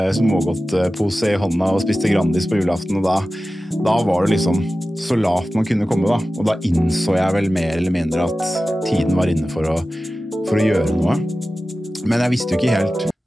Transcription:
0.12 D3 A3 B3 C#4, shaker
0.17 E4
0.29 shaker
0.41 shaker
0.56 shaker
0.68 shaker
0.84 shaker
0.96 shaker
1.11 shaker
1.24 shaker
1.51 shaker
1.66 A3 D4, shaker
1.78 B3 E4, shaker
1.94 C#4 F#4, shaker
2.04 E3 G3 D4, shaker
2.09 F#4
2.21 shaker
2.34 shaker
2.49 shaker
2.61 shaker
2.76 shaker
2.89 shaker
3.04 shaker
3.16 shaker
3.31 shaker
3.44 shaker
3.71 E3 G3 D4 E4, shaker
3.80 F#4
3.86 shaker
3.99 shaker
4.14 shaker
4.24 E3 A3 C#4, shaker
4.30 G4
4.42 shaker
4.54 shaker
4.69 shaker
4.81 shaker
4.97 shaker
5.09 shaker
5.24 shaker
5.37 shaker
5.52 shaker
5.64 shaker
5.91 E3 A3 C4 G4, shaker
5.99 C#4
6.07 shaker
6.19 shaker
6.34 shaker
6.47 shaker
6.62 shaker
6.72 E3 A3 C#4, shaker
6.77 F#4
6.89 shaker
7.02 shaker
7.17 shaker
7.29 shaker
7.44 shaker
7.57 shaker
7.72 shaker
7.84 shaker
8.12 F#4 B4, shaker
8.27 F#4 C#5, shaker
8.39 C#5 F#5, shaker
8.54 B4 E5, shaker
8.67 F#4 C#5, shaker
8.82 E4 A4, shaker
8.92 C#3 A3 B3 C#4, shaker
8.98 D3 E4
9.09 shaker
9.22 shaker
9.37 shaker
9.49 shaker
9.65 shaker
9.77 shaker
9.92 shaker
10.05 shaker
10.32 E4 A4, shaker
10.47 F#4 C#5, shaker
10.59 A4 D5, shaker
10.74 F#4 B4, shaker
10.85 E3 G3 D4, shaker
10.90 F#4
11.02 shaker
11.14 shaker
11.29 shaker
11.42 shaker
11.57 shaker
11.69 shaker
11.85 shaker
11.97 shaker
12.12 shaker
12.25 shaker
12.40 F#4 B4
12.52 A4 D5, shaker
12.67 B4 E5, shaker
12.79 G4 C#5, shaker
12.95 F#4 B4, shaker
13.05 E3 A3, shaker

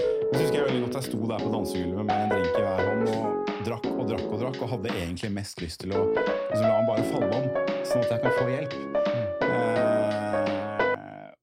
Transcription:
Already playing: D#3 C#4 F#4 G#4 A4
0.00 A4, closed hi-hat
0.22 kick
0.33 B1 D#3 G#3 C#4 F#4 B4, closed hi-hat
0.57 kick, snare
0.68 B2, snare, closed hi-hat
0.92 kick
1.04 B1, kick, closed hi-hat
1.38 E1 F#3 G#3 C#4, kick, closed hi-hat
1.75 closed hi-hat
2.09 F#5, snare, closed hi-hat
2.31 B4
2.44 closed hi-hat
2.55 C#5
2.78 F#3 G#3 C#4 B4, kick, closed hi-hat
3.01 A4
3.13 F#1, kick, closed hi-hat
3.24 G#4
3.47 snare, closed hi-hat
3.83 A1 F#3 G#3 B3 C#4, kick, closed hi-hat
4.18 A1, kick, closed hi-hat
4.54 closed hi-hat
4.89 snare, closed hi-hat
5.23 kick, closed hi-hat
5.58 kick, closed hi-hat
5.80 kick
5.92 A1 A4, closed hi-hat
6.15 B4, kick, snare
6.26 C#5, snare, closed hi-hat
6.50 D#5, kick
6.62 E5, closed hi-hat
6.97 A1 C#3 E3 F#3, kick, closed hi-hat
7.21 D5
7.32 closed hi-hat
7.55 C#5
7.68 snare, closed hi-hat
7.91 D5
8.02 closed hi-hat
8.25 B4
8.36 C#5, kick, closed hi-hat
8.71 C#2, kick, closed hi-hat
8.95 D5
9.05 snare, closed hi-hat
9.40 B1 D#3 A3 C#4 B4, kick, closed hi-hat
9.76 B1 D#5, kick, closed hi-hat
10.11 closed hi-hat
10.33 C#5
10.46 snare, closed hi-hat
10.79 B4, kick, closed hi-hat

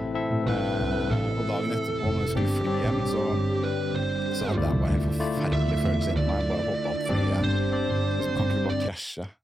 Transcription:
Already playing: A2 C3 E3 A3 C4 E4 A4 E5
0.14 C4 E4 A4 E5
0.30 A2
0.46 A1 B4
0.78 C2
1.09 A1 A4
2.04 F1
2.35 G1 G2 D3 G3 C4 D4 G4 D5
2.66 C4 D4 G4 C#5
2.74 D5
2.83 A1
3.30 G1
3.63 B4
3.93 G1 C5
4.41 G1
4.56 D2 D3 A3 E4 F4 D5 E5
4.72 C2
4.88 D2
5.20 A3 E4 F4 D5
5.36 D3
5.51 D2 E5
5.83 E2
6.14 D2 D5
7.09 G1 G2 G3 C4 D4 G4 D5
7.41 G1 C5
7.72 C4 D4 G4 D5
7.89 G1
8.36 G1
8.70 D5

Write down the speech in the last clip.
Eh, og dagen etterpå, når jeg skulle fly hjem, så så hadde jeg bare en helt forferdelig følelse inni meg. Jeg bare håpa at flyet liksom, Kan ikke vi bare krasje?